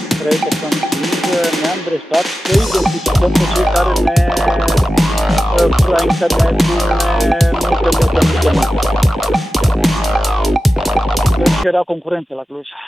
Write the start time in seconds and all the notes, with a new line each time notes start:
0.11 kick, snare, closed hi-hat
0.31 snare, closed hi-hat
0.42 low woodblock
0.52 kick, snare, closed hi-hat
0.72 snare, closed hi-hat
0.83 low woodblock
0.92 kick, snare, closed hi-hat
1.03 snare
1.12 snare, closed hi-hat
1.24 snare, closed hi-hat, low woodblock
1.33 kick, snare
1.44 snare, closed hi-hat
1.53 snare, closed hi-hat
1.64 snare
2.14 snare
2.25 snare
2.45 snare
2.54 G#1, kick, closed hi-hat, crash
2.75 closed hi-hat
2.86 snare, low woodblock
3.06 G#1, closed hi-hat
3.15 kick, closed hi-hat
3.26 G#1
3.35 snare, closed hi-hat
3.56 closed hi-hat
3.67 low woodblock
3.76 closed hi-hat
3.96 closed hi-hat
4.07 low woodblock
4.16 kick, closed hi-hat
4.28 F#1
4.37 G#1, closed hi-hat
4.48 low woodblock
4.68 G#1, closed hi-hat
4.77 kick, closed hi-hat
4.88 G#1
4.98 snare, closed hi-hat
5.18 closed hi-hat
5.29 snare
5.38 closed hi-hat, low woodblock
5.58 closed hi-hat
5.69 B1
5.79 G#1, kick, closed hi-hat
5.99 closed hi-hat
6.10 snare, low woodblock
6.30 G#1, closed hi-hat
6.39 kick, closed hi-hat
6.51 G#1
6.60 snare, closed hi-hat
6.80 closed hi-hat
6.91 low woodblock
7.00 closed hi-hat
7.20 closed hi-hat
7.32 low woodblock
7.41 kick, closed hi-hat
7.52 F#1
7.61 G#1, closed hi-hat
7.72 low woodblock
7.92 G#1, closed hi-hat
8.02 kick, closed hi-hat
8.13 D#2
8.22 snare, closed hi-hat
8.42 closed hi-hat
8.53 G#1, snare
8.62 closed hi-hat, low woodblock
8.83 G#1, closed hi-hat
9.03 G#1, kick, closed hi-hat
9.23 closed hi-hat
9.34 snare, low woodblock
9.54 G#1, closed hi-hat
9.64 kick, closed hi-hat
9.75 G#1
9.84 snare, closed hi-hat
10.04 closed hi-hat
10.15 low woodblock
10.24 closed hi-hat
10.45 closed hi-hat
10.56 low woodblock
10.65 kick, closed hi-hat
10.76 F#1
10.85 G#1, closed hi-hat
10.97 low woodblock
11.17 G#1, closed hi-hat
11.26 kick, closed hi-hat
11.37 G#1
11.46 snare, closed hi-hat